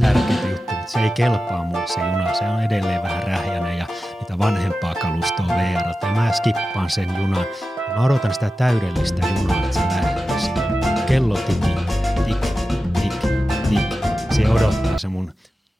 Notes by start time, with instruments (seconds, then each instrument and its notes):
0.02 upright bass C2, snare
0.14 upright bass F3, cavaquinho F4 A4 C5, snare, high conga, low conga
0.29 snare
0.42 steel pan C5
0.68 cavaquinho F4 A4 C5, steel pan A5
0.94 cavaquinho F4 A4 D5, steel pan G5
1.21 cavaquinho F4 A4 D5, steel pan F5
1.47 steel pan F5
1.74 cavaquinho F4 A4 D5, steel pan D5
1.89 cavaquinho F4 A4 C5
2.00 steel pan E5
2.14 steel pan E5
2.26 cavaquinho F4 A4 D5, steel pan F5
2.34 steel pan F5
2.41 steel pan F5
2.48 steel pan F5
2.56 steel pan F5
2.63 steel pan F5
2.71 steel pan F5
2.79 cavaquinho F4 A#4, steel pan F5
2.83 cavaquinho D5, steel pan F5
2.93 steel pan F5
3.05 cavaquinho F4, steel pan G5
3.09 cavaquinho A#4 D5
3.35 cavaquinho F4 A#4 D5
3.47 steel pan F5
3.61 steel pan D5
3.88 cavaquinho F4 A#4 D5
4.02 cavaquinho F4 A#4 D5
4.41 cavaquinho F4 A#4 E5
4.70 steel pan C5
4.95 cavaquinho F4 A4 C5, steel pan A5
5.22 cavaquinho F4 A4 C5, steel pan G5
5.48 cavaquinho F4 A4 C5, steel pan F5
5.75 steel pan F5
6.01 cavaquinho F4 A4 C5, steel pan D5
6.15 cavaquinho F4 A4 C5
6.30 steel pan F5
6.43 steel pan F5
6.55 cavaquinho F4 A4 C5, steel pan G5
6.64 steel pan G5
6.71 steel pan G5
6.77 steel pan G5
6.85 steel pan G5
6.93 steel pan G5
7.00 steel pan G5
7.08 cavaquinho E4 G4 C5, steel pan G5
7.15 steel pan G5
7.23 steel pan G5
7.35 cavaquinho E4 G4 C5, steel pan C5
7.62 cavaquinho E4 G4 C5
7.77 steel pan E5
7.90 steel pan E5
7.97 steel pan E5
8.05 steel pan E5
8.12 cavaquinho E4 G4, steel pan E5
8.16 cavaquinho C5, steel pan E5
8.27 cavaquinho E4 G4 C5, steel pan E5
8.68 cavaquinho E4 G4 C5
8.96 upright bass F2, steel pan C5, kick, closed hi-hat
9.21 cavaquinho F4 A4 C5, steel pan A5, cross-stick, closed hi-hat, low conga
9.36 upright bass C2, closed hi-hat, high conga
9.49 cavaquinho F4 A4 C5, steel pan G5, kick, closed hi-hat
9.63 cross-stick
9.75 upright bass E2, cavaquinho F4 A4 C5, steel pan F5, closed hi-hat, low conga
9.90 closed hi-hat
10.02 steel pan F5, kick, closed hi-hat
10.16 cross-stick
10.28 cavaquinho F4 A4 C5, steel pan D5, closed hi-hat, high conga
10.41 upright bass F2, cavaquinho F4 A4 D5, closed hi-hat
10.56 steel pan E5, kick, cross-stick, closed hi-hat
10.69 upright bass C2, steel pan E5
10.81 upright bass F2, cavaquinho F4 A4 C5, steel pan F5, closed hi-hat, high conga, low conga
10.96 cross-stick, closed hi-hat
11.09 upright bass A#1, kick, closed hi-hat
11.34 cavaquinho F4 A#4 C#5, cross-stick, closed hi-hat, low conga
11.50 upright bass F2, closed hi-hat, high conga
11.61 cavaquinho F4 A#4 C#5, steel pan G5, kick, closed hi-hat
11.76 cross-stick
11.87 upright bass G1, cavaquinho F4 A#4 C#5, closed hi-hat
12.04 steel pan F5, closed hi-hat
12.16 steel pan C#5, kick, closed hi-hat
12.30 cross-stick
12.41 cavaquinho F4 A#4 C5, closed hi-hat, high conga, low conga
12.55 upright bass A#1, cavaquinho F4 A#4 C#5, closed hi-hat
12.70 kick, cross-stick, closed hi-hat
12.84 upright bass F2
12.95 upright bass B1, cavaquinho F4 A#4 C5, closed hi-hat, low conga
13.10 cross-stick, closed hi-hat
13.23 upright bass C2, steel pan C5, kick, closed hi-hat
13.49 cavaquinho F4 G4 C5, steel pan A5, cross-stick, closed hi-hat, low conga
13.64 upright bass G2, closed hi-hat, high conga
13.75 cavaquinho F4 G4 C5, steel pan G5, kick, closed hi-hat
13.91 cross-stick
14.02 upright bass A#1, cavaquinho F4 G4 C5, steel pan F5, closed hi-hat, low conga
14.18 closed hi-hat
14.29 upright bass C2, steel pan G5, kick, closed hi-hat
14.44 cross-stick
14.55 cavaquinho E4 G4 C5, steel pan E5, closed hi-hat, high conga, low conga
14.64 steel pan E5
14.69 upright bass C2, cavaquinho E4 G4 C5, steel pan E5, closed hi-hat
14.79 steel pan E5
14.84 steel pan E5, kick, cross-stick, closed hi-hat
14.93 steel pan E5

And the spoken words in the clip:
tärkeitä juttuja, mutta se ei kelpaa mulle se juna. Se on edelleen vähän rähjäinen ja niitä vanhempaa kalustoa VRltä ja mä skippaan sen junan ja mä odotan sitä täydellistä junaa, että se lähtisi. Mutta kello tikittää, tik, tik, tik ja se odottaa se mun